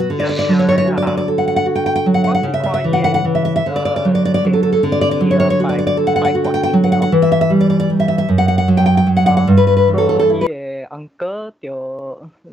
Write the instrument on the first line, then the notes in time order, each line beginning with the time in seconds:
nylon-string guitar
0.00 F#4
0.10 D3
0.20 D5
0.29 D5
0.39 D5
0.49 F#3
0.59 C#5
0.69 C#5
0.78 C#5
0.87 F#4
0.98 D5
1.07 D5
1.17 D5
1.28 A4
1.38 F#5
1.48 F#5
1.56 F#5
1.66 F#4
1.76 G5
1.86 G5
1.96 G5
2.06 F#3
2.14 F#5
2.24 F#5
2.35 F#5
2.43 C#3
2.54 E5
2.63 E5
2.74 E5
2.84 E3
2.93 F#5
3.04 F#5
3.14 F#5
3.25 E3
3.35 E5
3.45 E5
3.56 E5
3.66 D3
3.76 D5
3.85 D5
3.96 D5
4.05 F#3
4.15 D5
4.25 D5
4.34 D5
4.45 F#3
4.53 A4
4.63 A4
4.72 A4
4.83 D3
4.92 D5
5.01 D5
5.11 D5
5.21 F#3
5.31 C#5
5.40 C#5
5.50 C#5
5.60 F#4
5.69 D5
5.79 D5
5.87 D5
5.97 A4
6.07 F#5
6.16 F#5
6.25 F#5
6.35 F#4
6.44 G5
6.54 G5
6.63 G5
6.73 F#3
6.84 F#5
6.92 F#5
7.02 F#5
7.12 E3
7.22 E5
7.32 E5
7.41 E5
7.50 G3
7.61 D5
7.70 D5
7.80 D5
7.90 G3
8.00 E5
8.08 E5
8.18 E5
8.29 F#2
8.38 F#5
8.48 F#5
8.58 F#5
8.68 F#3
8.77 G5
8.86 G5
8.97 G5
9.07 F#3
9.17 F#5
9.26 F#5
9.37 F#5
9.47 G2
9.57 B4
9.67 B4
9.77 B4
9.88 E3
9.98 A4
10.09 A4
10.19 A4
10.30 E4
10.41 B4